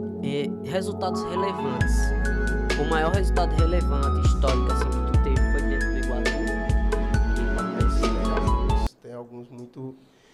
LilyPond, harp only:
\new Staff \with { instrumentName = "Harp" } { \time 4/4 \key fis \dorian \tempo 4 = 135 <a gis'>2 a8 gis'4 gis'8 | b2 b8 gis'4 gis'8 | cis'2 cis'8 a'4 a'8 | a2 a8 gis'4 gis'8 |
a2 a8 gis'4 gis'8 | }